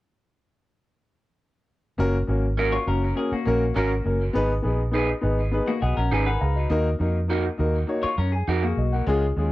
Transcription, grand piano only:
1.98 2.15 A#3 medium
1.98 2.15 C#4 medium
1.98 2.15 F#4 loud
1.98 2.16 A#4 loud
2.27 2.44 A#3 medium
2.27 2.44 C#4 medium
2.27 2.45 F#4 medium
2.27 2.45 A#4 medium
2.57 2.74 A#3 medium
2.57 2.74 C#4 medium
2.57 2.74 F#4 medium
2.57 2.75 A#4 medium
2.86 3.03 A#3 medium
2.86 3.03 C#4 medium
2.86 3.04 F#4 medium
2.86 3.04 A#4 medium
3.15 3.32 A#3 medium
3.15 3.33 C#4 medium
3.15 3.33 F#4 medium
3.15 3.33 A#4 medium
3.45 3.62 A#3 loud
3.45 3.62 C#4 medium
3.45 3.63 F#4 medium
3.45 3.63 A#4 loud
3.74 3.91 A#3 loud
3.74 3.92 C#4 medium
3.74 3.92 F#4 medium
3.74 3.92 A#4 loud
4.04 4.21 A#3 medium
4.04 4.21 C#4 medium
4.04 4.22 F#4 medium
4.04 4.22 A#4 medium
4.33 4.50 B3 loud
4.33 4.51 D#4 medium
4.33 4.51 G#4 medium
4.33 4.51 B4 loud
4.62 4.79 B3 medium
4.62 4.80 D#4 medium
4.62 4.80 G#4 medium
4.62 4.81 B4 medium
4.91 5.09 B3 medium
4.91 5.09 D#4 medium
4.91 5.10 G#4 medium
4.91 5.10 B4 medium
5.21 5.39 B3 medium
5.21 5.39 D#4 medium
5.21 5.39 G#4 medium
5.21 5.39 B4 medium
5.51 5.68 B3 medium
5.51 5.69 D#4 medium
5.51 5.69 G#4 medium
5.51 5.69 B4 medium
5.82 5.96 F#4 soft
5.82 5.96 D#5 medium
5.82 5.95 F#5 medium
5.97 6.11 A#4 medium
5.97 6.11 F#5 medium
6.12 6.26 B4 medium
6.12 6.39 G#5 medium
6.26 6.41 A#4 medium
6.26 6.40 F#5 medium
6.41 6.55 G#4 soft
6.41 6.55 F5 medium
6.41 6.68 A#5 medium
6.56 6.70 F#4 soft
6.56 6.84 D#5 medium
6.70 6.86 A#3 loud
6.70 6.87 D#4 medium
6.70 6.87 F#4 medium
6.70 6.87 A#4 loud
6.99 7.16 A#3 medium
6.99 7.16 D#4 medium
6.99 7.16 F#4 medium
6.99 7.17 A#4 medium
7.28 7.45 A#3 medium
7.28 7.45 D#4 medium
7.28 7.46 F#4 medium
7.28 7.46 A#4 medium
7.58 7.75 A#3 medium
7.58 7.75 D#4 medium
7.58 7.75 F#4 medium
7.58 7.76 A#4 medium
7.87 8.04 A#3 medium
7.87 8.05 D#4 medium
7.87 8.05 F#4 medium
7.87 8.05 C#5 medium
8.18 8.33 C#5 soft
8.18 8.32 A#5 medium
8.34 8.47 G#5 medium
8.48 8.62 A#4 medium
8.48 8.62 F#5 medium
8.63 8.77 G#4 medium
8.63 8.77 F5 medium
8.78 8.92 F#4 medium
8.78 8.92 D#5 medium
8.93 9.21 A#4 medium
8.93 9.20 F#5 medium
9.07 9.23 G#3 loud
9.07 9.23 C#4 medium
9.07 9.24 F4 loud
9.07 9.24 G#4 loud
9.36 9.51 G#3 medium
9.36 9.51 C#4 medium
9.36 9.51 F4 medium
9.36 9.51 G#4 medium

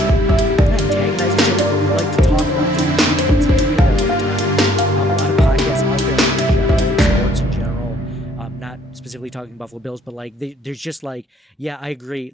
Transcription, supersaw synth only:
0.00 0.57 C2 medium
0.00 0.57 C3 medium
0.00 0.57 G3 medium
0.00 0.57 E4 medium
0.59 2.17 G2 medium
0.59 5.35 D3 medium
0.59 2.17 A#3 medium
0.59 2.17 F4 medium
2.19 3.77 F2 medium
2.19 3.77 C4 medium
2.19 3.77 E4 medium
3.79 5.37 G2 medium
3.79 5.37 A#3 medium
3.79 5.37 F4 medium
5.39 6.97 C2 medium
5.39 6.97 C3 medium
5.39 6.97 G3 medium
5.39 6.97 E4 medium
6.99 7.17 G3 medium
6.99 7.17 D4 medium
6.99 7.17 F4 medium
6.99 7.17 A#4 medium

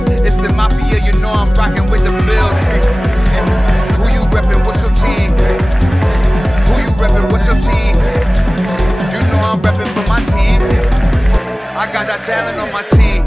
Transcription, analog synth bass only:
0.28 0.43 F#1 loud
0.70 0.78 F#1 medium
0.82 0.96 F#1 medium
1.13 1.28 F#1 loud
1.55 1.70 F#1 medium
1.98 2.13 F#1 medium
2.41 2.48 F#2 medium
2.52 2.66 F#2 medium
2.83 2.98 A1 medium
3.26 3.41 F#1 medium
3.68 3.83 F#1 loud
4.11 4.18 F#1 medium
4.22 4.36 F#1 medium
4.53 4.68 F#1 loud
4.96 5.11 F#1 medium
5.39 5.53 F#1 medium
5.81 5.89 F#2 medium
5.92 6.06 F#2 medium
6.24 6.38 F#1 medium
6.66 6.81 F#1 loud
7.09 7.24 F#1 loud
7.51 7.59 F#1 loud
7.62 7.77 F#1 medium
7.94 8.09 F#1 loud
8.36 8.51 F#1 medium
8.79 8.94 F#1 medium
9.21 9.29 F#2 medium
9.32 9.47 F#2 medium
9.64 9.79 F#2 medium
10.06 10.21 F#1 medium
10.49 10.64 F#1 loud
10.92 10.99 F#1 loud
11.03 11.17 F#1 medium
11.34 11.38 F#1 loud

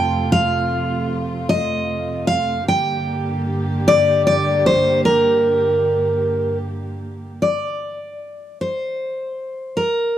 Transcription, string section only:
0.00 2.61 F2 medium
0.00 2.61 C3 medium
0.00 2.60 A3 medium
0.00 2.61 F4 medium
2.65 7.33 G2 medium
2.65 7.34 D3 medium
2.65 7.34 A#3 medium
2.65 7.34 G4 medium

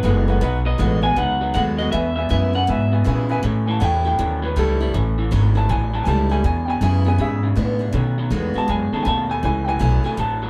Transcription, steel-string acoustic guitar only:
0.00 0.39 F#2 medium
0.00 0.27 D#3 medium
0.00 0.27 A3 medium
0.00 0.27 B3 medium
0.05 0.27 F#4 medium
0.28 0.42 B3 soft
0.28 0.41 F#4 medium
0.41 1.14 B2 loud
0.78 1.02 D#3 medium
0.78 1.02 A3 medium
0.78 1.02 B3 loud
0.78 1.01 F#4 loud
1.02 1.17 B3 medium
1.02 1.16 F#4 medium
1.16 1.90 F#2 medium
1.54 1.77 D#3 medium
1.54 1.78 A3 medium
1.54 1.78 B3 medium
1.54 1.77 F#4 medium
1.78 1.93 B3 medium
1.78 1.92 F#4 medium
1.92 2.65 E2 loud
2.29 2.53 E3 medium
2.29 2.53 G#3 medium
2.29 2.53 B3 medium
2.29 2.52 E4 medium
2.53 2.68 B3 soft
2.53 2.67 E4 medium
2.67 3.40 B2 medium
3.04 3.28 E3 medium
3.04 3.29 G#3 medium
3.04 3.29 B3 medium
3.04 3.28 E4 loud
3.29 3.43 B3 medium
3.29 3.43 E4 medium
3.43 4.16 A2 loud
3.80 4.04 E3 medium
3.80 4.04 A3 medium
3.80 4.04 C#4 loud
3.80 4.03 E4 medium
4.04 4.19 C#4 soft
4.04 4.18 E4 medium
4.19 4.91 E2 loud
4.56 4.79 E3 medium
4.56 4.79 A3 medium
4.56 4.79 C#4 medium
4.56 4.79 E4 loud
4.80 4.94 C#4 medium
4.80 4.93 E4 medium
4.94 5.66 A2 medium
5.31 5.54 E3 medium
5.31 5.55 A3 medium
5.31 5.55 C#4 loud
5.31 5.54 E4 medium
5.55 5.69 C#4 medium
5.55 5.68 E4 medium
5.69 6.41 E2 loud
6.05 6.29 E3 medium
6.05 6.29 A3 medium
6.05 6.29 C#4 medium
6.05 6.28 E4 medium
6.29 6.44 C#4 medium
6.29 6.43 E4 medium
6.44 7.16 E2 medium
6.81 7.04 E3 medium
6.81 7.04 G#3 medium
6.81 7.05 B3 loud
6.81 7.03 E4 loud
7.04 7.19 B3 soft
7.04 7.18 E4 medium
7.18 7.91 B2 medium
7.56 7.79 E3 medium
7.56 7.79 G#3 medium
7.56 7.80 B3 medium
7.56 7.78 E4 medium
7.79 7.93 B3 soft
7.79 7.93 E4 medium
7.93 8.65 B2 medium
8.30 8.54 D#3 medium
8.30 8.54 A3 medium
8.30 8.54 B3 medium
8.30 8.53 F#4 loud
8.54 8.68 B3 soft
8.54 8.67 F#4 medium
8.68 9.04 C#3 medium
9.05 9.41 B2 medium
9.43 10.15 A2 medium
9.79 10.03 E3 medium
9.79 10.03 A3 medium
9.79 10.03 C#4 loud
9.79 10.02 E4 medium
10.04 10.18 C#4 soft
10.04 10.17 E4 medium
10.17 10.50 E2 loud

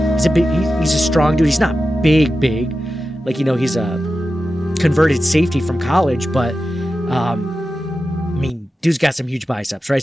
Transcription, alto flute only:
0.00 2.18 D#5 loud
3.25 4.06 G4 medium
4.05 4.31 G#4 medium
4.30 5.37 G4 medium
5.35 5.89 F4 medium
5.87 6.93 G4 medium
6.92 7.45 G#4 medium
7.43 7.97 G4 medium
8.24 8.50 F4 medium

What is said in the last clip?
He's a big. He's a strong dude. He's not big, big. Like you know, he's a converted safety from college, but um, I mean, dude's got some huge biceps, right?